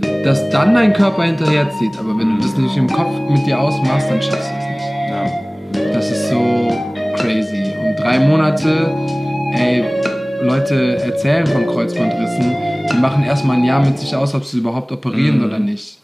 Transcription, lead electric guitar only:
X:1
M:6/8
L:1/16
Q:3/8=42
K:Ab
V:1 name="Lead electric guitar"
e4 b8 | a4 [eg] d f4 z2 | e2 f2 g e e6 | a4 e d6- d |
=d2 f4 a4 z2 |]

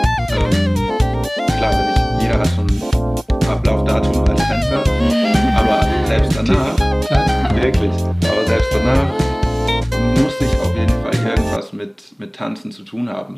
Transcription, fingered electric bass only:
X:1
M:4/4
L:1/16
Q:"Swing 16ths" 1/4=125
K:Bb
V:1 name="Fingered electric bass" clef=bass
B,,, B,,, B,,,2 F,,2 B,,, z B,,,2 z2 A,,,3 z | B,,, B,,, B,,,2 F,,2 B,,, z B,,,2 z2 B,,,2 _D,,2- | _D,, D,, D,,2 _A,,,2 D,, z D,,2 z2 C,,3 z | _D,, D,, D,,2 _A,,,2 D,, z D,,2 z2 C,,3 z |
F,,4- F,, z F,, z C,, C,, F,, z C,, z B,,,2- | B,,,4- B,,, z B,,, z F,, F,, B,,, z B,, z F,,,2 |]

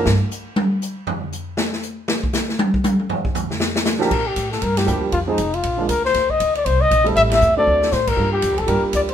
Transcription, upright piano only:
X:1
M:4/4
L:1/8
Q:"Swing" 1/4=236
K:Bb
V:1 name="Upright piano"
z8 | z8 | z8 | z6 z [F,B,DG] |
z6 [F,G,B,DG]2 | z [F,_A,CE_A] z3 [F,A,B,DF] z2 | z6 z [G,A,C=EA]- | [G,A,C=EA]2 z [_G,A,CDA]3 z2 |
[G,B,DFB]3 z [G,B,DFG]3 z |]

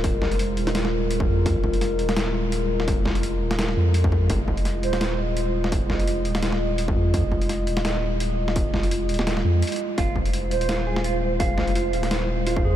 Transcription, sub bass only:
X:1
M:4/4
L:1/16
Q:"Swing 16ths" 1/4=169
K:Fm
V:1 name="Sub bass" clef=bass
E,,, F,,,4- F,,, E,,,8 F,,2- | F,, F,,,4- F,,, E,,,8- E,,,2- | E,,, F,,,4- F,,, E,,,4 F,,6 | F,,,6 E,,,8- E,,,2- |
E,,, F,,,4- F,,, E,,,8 F,,2- | F,, F,,,4- F,,, E,,,8- E,,,2- | E,,, F,,,4- F,,, E,,,4 F,,2 z4 | F,,,6 E,,,8- E,,,2- |
E,,, F,,,4- F,,, E,,,8 F,,2 |]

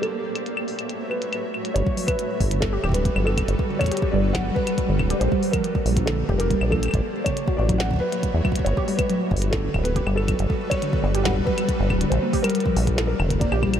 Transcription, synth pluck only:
X:1
M:4/4
L:1/16
Q:1/4=139
K:Glyd
V:1 name="Synth pluck" clef=bass
z16 | G, z F, z4 D, z G G G, z F, z2 | z2 D, z G G G, z F, z4 D, z G | G G, z =F, z4 D, z G G G, z F, z |
z3 C, z F F F, z F, z F, z2 F, z | B, G G, z F, z4 D, z B, G G, z F, | z4 D, z B, G G, z F, z4 D, | z _B, G G, z =F, z4 D, z B, G G, z |]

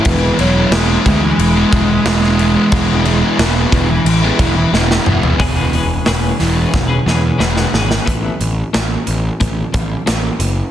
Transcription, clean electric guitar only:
X:1
M:4/4
L:1/16
Q:1/4=90
K:Emix
V:1 name="Clean electric guitar"
z16 | z16 | [E,G,CGB] [CGB] [G,CGB]2 [E,G,CGB]3 [CGB]2 [CGB] [G,CGB]2 [E,G,CGB] [CGB] [G,CGB] [GB] | [A,B,E]2 [A,B,]2 [A,B,]2 [A,B,]2 [A,B,]2 [A,B,]2 [A,B,]2 [A,B,]2 |]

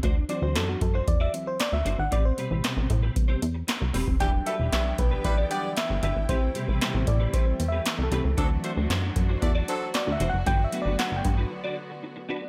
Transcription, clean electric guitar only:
X:1
M:4/4
L:1/16
Q:1/4=115
K:Ador
V:1 name="Clean electric guitar"
[DFc]2 [DFc] [DFc] [DFc]2 z [DFc] z [DFd]2 z3 [DFc]2 | [CGB]2 [CGB] [CGB] [CGB]2 z [CGB] z [CGc]2 z3 [CGB]2 | [DGB]2 [DGB] [DGB] [DGB]2 z [DGB] z [DGd]2 z3 [DGB]2 | [CGB]2 [CGB] [CGB] [CGB]2 z [CGB] [CGB]2 z [CGB] z2 [CGB]2 |
[DFc]2 [DFc] [DFc] [DFc]2 z [DFc] z [DFd] [DFc] z3 [DFc]2 | [DFB]2 [DFB] [DFB] [DFB]2 z [DFB] z [DFd]2 z3 [DFB]2 |]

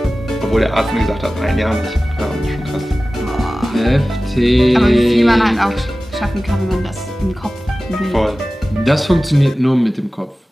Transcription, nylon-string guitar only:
X:1
M:4/4
L:1/16
Q:1/4=126
K:G
V:1 name="Nylon-string guitar"
z2 [^CEA] [CEA]2 z [CEA]2 z2 [CEA] [CEA]2 z2 [CEA] | z2 [DFA] [DFA]2 z [DFA]2 z2 [DFA] [DFA]2 z2 [DFA] | z [DGB] z [DGB]2 z [DGB]2 z2 [DGB] [DGd]2 z [DGA]2 | z [EGc] z [EGc]2 z [EGc]2 z2 [EGc] [EGB]2 z [EGc]2 |
z [_EGc] z [EGc]2 z [EGc]2 z2 [EGc] [EGd]2 z [EGc]2 |]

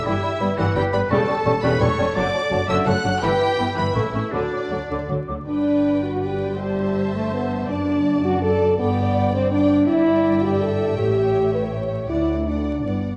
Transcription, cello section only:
X:1
M:3/4
L:1/8
Q:1/4=163
K:D
V:1 name="Cello section" clef=bass
G,, z G,, G,, G,, G,, | E,, z E,, E,, E,, E,, | F,, z F,, F,, F,, F,, | G,, z G,, G,, A,, A,, |
D, z D, D, D, D, | [K:G] G,,6- | G,,6 | F,,6 |
G,,6 | [K:D] G,,6 | A,,6 | D,,4 G,,2 |]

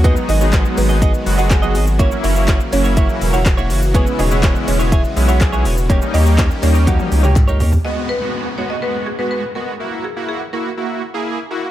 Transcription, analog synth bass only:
X:1
M:4/4
L:1/8
Q:1/4=123
K:G#m
V:1 name="Analog synth bass" clef=bass
D,, G,,,2 G,,,2 F,,,2 G,,,- | G,,, F,,,2 F,,,2 E,,,2 F,,,- | F,,, E,,,2 E,,,2 B,,,2 E,,,- | E,,, D,,2 D,,2 C,,2 D,, |
z8 | z8 |]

